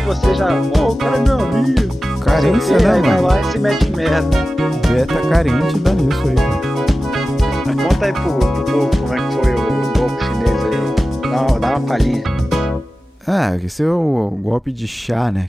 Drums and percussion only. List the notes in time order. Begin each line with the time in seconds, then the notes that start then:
0.10 closed hi-hat, shaker
0.23 kick, closed hi-hat, shaker
0.37 closed hi-hat, shaker
0.50 open hi-hat
0.63 closed hi-hat, shaker
0.75 kick, snare, clap, shaker
0.89 closed hi-hat, shaker
0.99 open hi-hat, shaker
1.14 closed hi-hat, shaker
1.26 kick, closed hi-hat, shaker
1.39 closed hi-hat, shaker
1.52 open hi-hat
1.65 closed hi-hat, shaker
1.77 kick, snare, clap, shaker
1.90 closed hi-hat, shaker
2.02 open hi-hat, shaker
2.16 closed hi-hat, shaker
2.28 kick, closed hi-hat, shaker
2.42 closed hi-hat, shaker
2.54 open hi-hat
2.68 closed hi-hat, shaker
2.79 kick, snare, clap, shaker
2.93 closed hi-hat, shaker
3.03 open hi-hat, shaker
3.17 closed hi-hat, shaker
3.29 kick, closed hi-hat, shaker
3.43 closed hi-hat, shaker
3.56 open hi-hat
3.69 snare, closed hi-hat, shaker
3.81 kick, snare, clap, shaker
3.94 closed hi-hat, shaker
4.05 open hi-hat, shaker
4.20 closed hi-hat, shaker
4.32 kick, closed hi-hat, shaker
4.46 closed hi-hat, shaker
4.58 open hi-hat
4.72 closed hi-hat, shaker
4.84 kick, snare, clap, shaker
4.97 closed hi-hat, shaker
5.08 open hi-hat, shaker
5.23 closed hi-hat, shaker
5.34 kick, closed hi-hat, shaker
5.48 closed hi-hat, shaker
5.60 open hi-hat
5.74 snare, closed hi-hat, shaker
5.86 kick, snare, clap, shaker
5.99 closed hi-hat, shaker
6.10 open hi-hat, shaker
6.24 closed hi-hat, shaker
6.37 kick, closed hi-hat, shaker
6.51 closed hi-hat, shaker
6.62 open hi-hat, shaker
6.76 closed hi-hat, shaker
6.87 kick, snare, clap, shaker
7.02 closed hi-hat, shaker
7.12 open hi-hat, shaker
7.26 closed hi-hat, shaker
7.38 kick, closed hi-hat, shaker
7.52 closed hi-hat, shaker
7.64 open hi-hat, shaker
7.79 snare, closed hi-hat, shaker
7.90 kick, snare, clap, shaker
8.03 closed hi-hat, shaker
8.15 open hi-hat, shaker
8.28 closed hi-hat, shaker
8.41 kick, closed hi-hat, shaker
8.55 closed hi-hat, shaker
8.66 open hi-hat, shaker
8.81 closed hi-hat, shaker
8.92 kick, snare, clap, shaker
9.06 closed hi-hat, shaker
9.19 open hi-hat
9.31 closed hi-hat, shaker
9.43 kick, closed hi-hat, shaker
9.57 closed hi-hat, shaker
9.70 open hi-hat
9.83 closed hi-hat, shaker
9.95 kick, snare, clap, shaker
10.08 closed hi-hat, shaker
10.22 open hi-hat
10.34 closed hi-hat, shaker
10.46 kick, closed hi-hat, shaker
10.60 closed hi-hat, shaker
10.72 open hi-hat, shaker
10.86 closed hi-hat, shaker
10.98 kick, snare, clap, shaker
11.11 closed hi-hat, shaker
11.24 open hi-hat
11.37 closed hi-hat, shaker
11.48 kick, closed hi-hat, shaker
11.62 closed hi-hat, shaker
11.75 open hi-hat
11.88 closed hi-hat, shaker
12.00 kick, snare, shaker
12.14 shaker
12.26 mid tom
12.39 floor tom, shaker
12.51 snare, crash, shaker